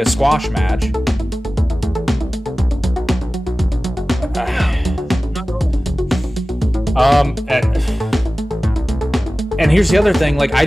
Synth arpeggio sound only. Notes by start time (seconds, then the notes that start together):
0.06 A3
0.19 E4
0.31 A3
0.44 A4
0.56 A3
0.69 E4
0.82 A3
0.94 A4
1.07 A3
1.19 E4
1.32 A3
1.45 A4
1.57 A3
1.70 E4
1.83 A3
1.95 A4
2.08 A3
2.20 E4
2.33 A3
2.46 A4
2.58 F#3
2.71 D4
2.83 F#3
2.96 F#4
3.09 F#3
3.21 D4
3.34 F#3
3.46 F#4
3.59 F#3
3.72 D4
3.84 F#3
3.97 F#4
4.09 F#3
4.22 D4
4.35 F#3
4.47 F#4
4.60 F#3
4.72 D4
4.85 F#3
4.98 F#4
5.10 F#3
5.23 D4
5.35 F#3
5.48 F#4
5.61 F#3
5.73 D4
5.86 F#3
5.98 F#4
6.11 F#3
6.24 D4
6.36 F#3
6.49 F#4
6.61 A3
6.74 E4
6.87 A3
6.99 A4
7.12 A4
7.25 E4
7.37 A3
7.50 A4
7.62 A3
7.75 E4
7.87 A3
8.00 A4
8.13 A4
8.25 E4
8.38 A3
8.51 A4
8.63 A3
8.76 E4
8.88 A3
9.01 A4
9.13 A4
9.26 E4
9.39 A3
9.51 A4
9.64 A3
9.76 E4
9.89 A3
10.02 A4
10.14 A4
10.27 E4
10.39 A3
10.52 A4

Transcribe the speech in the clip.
a squash match. no, not at all. Um, uh, and here's the other thing: like, I